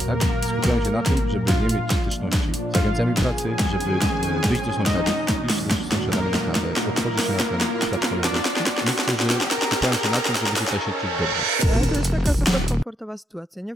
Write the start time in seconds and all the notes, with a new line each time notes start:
Already playing: D#2 A#2 F#3 A#3 A#4, riser
0.00 closed hi-hat
0.21 kick, snare, closed hi-hat
0.42 closed hi-hat
0.64 kick, snare, closed hi-hat
0.85 closed hi-hat
1.06 kick, snare, closed hi-hat
1.17 closed hi-hat
1.48 F3 D4 F4 F5, kick, snare, closed hi-hat
1.69 closed hi-hat
1.90 kick, snare, closed hi-hat
2.11 closed hi-hat
2.33 kick, snare, closed hi-hat
2.54 closed hi-hat
2.75 F4 F5, kick, snare, closed hi-hat
3.17 D#3 C#4 G#4 G#5, kick, snare, closed hi-hat
3.38 closed hi-hat
3.59 kick, snare, closed hi-hat
3.80 closed hi-hat
4.02 kick, snare, closed hi-hat
4.23 closed hi-hat
4.44 kick, snare, closed hi-hat
4.55 closed hi-hat
4.86 D#2 A#2 F#3 D#4 D#5, kick, snare, closed hi-hat
5.07 snare, closed hi-hat
5.28 kick, snare, closed hi-hat
5.50 snare, open hi-hat
5.71 kick, snare, closed hi-hat
5.92 snare, closed hi-hat
6.13 A#3 A#4, kick, snare, closed hi-hat
6.34 snare
6.55 A#3 A#4, kick, snare, closed hi-hat
6.76 snare, closed hi-hat
6.97 kick, snare, closed hi-hat
7.19 snare, open hi-hat
7.40 kick, snare, closed hi-hat
7.61 snare, closed hi-hat
7.82 kick, snare, closed hi-hat
7.93 closed hi-hat
8.03 snare
8.24 F3 D4 D5, kick, snare, closed hi-hat
8.35 snare
8.45 snare, closed hi-hat
8.56 snare
8.66 kick, snare, closed hi-hat
8.78 snare
8.88 snare, open hi-hat
8.99 snare
9.09 kick, snare, closed hi-hat
9.20 snare
9.30 snare, closed hi-hat
9.41 snare
9.51 A#4 A#5, kick, snare, closed hi-hat
9.62 snare
9.72 snare
9.83 snare
9.93 D#3 C#4 A#4 A#5, kick, snare, closed hi-hat
10.04 snare
10.14 snare, closed hi-hat
10.25 snare, closed hi-hat
10.35 kick, snare, closed hi-hat
10.46 snare
10.56 snare, open hi-hat
10.68 snare
10.78 reverse cymbal
11.62 D#1 D#3 A#3 F#4, kick, closed hi-hat, crash
11.83 closed hi-hat
11.95 F1, closed hi-hat
12.05 closed hi-hat
12.16 F1
12.26 kick, open hi-hat
12.37 D#1
12.47 snare, closed hi-hat
12.68 closed hi-hat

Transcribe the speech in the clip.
tak? Skupiają się na tym, żeby nie mieć styczności z agencjami pracy, żeby e, wyjść do sąsiadów, iść ze sąsiadami na kawę, otworzyć się na ten świat holenderski i którzy skupiają się na tym, żeby tutaj się czuć dobrze. Ale Dru- to jest taka super komfortowa sytuacja, nie?